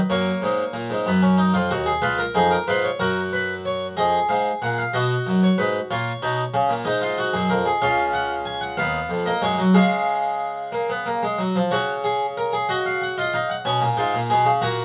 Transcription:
0.10 F#2 A#3 C#5
0.42 G#2
0.73 A#2
0.90 G#2
1.06 F#2 B3
1.22 C#4
1.38 D#4
1.54 F2 F4
1.71 D#2 F#4
1.86 G#4
2.02 C#2 F4 B4
2.18 A#4
2.35 F2 D#4 G#4
2.51 A#4
2.68 G#2 F4 B4
2.84 C#5
3.00 F#2 F#4 A#4
3.33 B4
3.65 C#5
3.97 F2 G#4 D#5
4.29 G#2 F5
4.62 A#2 F#5
4.78 F5
4.93 B2 F#4 D#5
5.27 F#2
5.43 C#5
5.58 G#2 B4
5.91 A#2 F4 C#5
6.22 B2 D#4
6.54 C#3 C#4
6.69 A#2
6.85 G#2 D#4 D#5
7.01 F4
7.18 F#4
7.33 F#2 G#4
7.50 F2 A#4
7.66 G#4
7.82 C#2 C#4 F4 F5
8.13 F#5
8.45 G#5
8.61 F#5
8.77 D#2 B3 F5
9.09 F2
9.26 A#3 D#5
9.42 F#2 G#3 C#5
9.58 F#3
9.74 C#3 G#3 G#4 F5
10.72 A#3
10.90 B3
11.06 A#3
11.23 G#3
11.38 F#3
11.55 F3
11.71 C#3 F#4 C#5
12.04 G#4
12.37 A#4
12.53 G#4
12.69 F#4 D#5
12.86 F5
13.02 F#5
13.18 F4 D#5
13.34 D#4 F5
13.50 F#5
13.65 B2 C#4 G#5
13.81 A#2
13.97 G#2 F4
14.14 A#2
14.30 B2 G#4
14.45 C#3
14.62 A#2 F#4 A#5

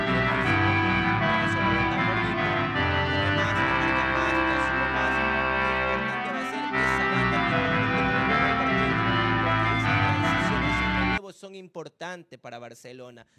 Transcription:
Already playing: G4 E5
0.05 B1 B2 C4
0.25 C2 C3
0.44 G1 G2 B3 E4 G5
0.82 B1 B2
1.01 A1 A2
1.20 G1 G2 A3 E4 E5
1.58 B1 B2 G3 G5
1.77 B3
1.97 A1 A2 C4 F4 F5
2.17 A3
2.36 G1 G2 B3 E5
2.55 C4
2.74 F1 F2 D4 G4 D5
3.14 G1 G2
3.34 A1 A2
3.54 C2 C3 C4 E4 C5
3.73 D4
3.93 E4
4.13 F4
4.32 E4
4.53 D4
4.72 C4
4.92 B3
5.12 A3
5.52 G3
5.92 A3
6.12 B3
6.32 C4
6.52 D4
6.72 C2 C3 C4 G4
7.11 B1 B2 G5
7.31 A1 A2 F5
7.50 G1 G2 B4 E5
7.70 A1 A2
7.89 B1 B2 G5
8.09 C2 C3
8.27 D2 D3 A4 F5
8.67 B1 B2 G4 E5
8.87 A1 A2
9.05 F4 D5
9.45 C4 E5
9.65 F5
9.83 G1 G2 B3 D4 G5
10.22 A1 A2 C4 E5
10.42 B1 B2
10.61 D4 F5
11.00 G5

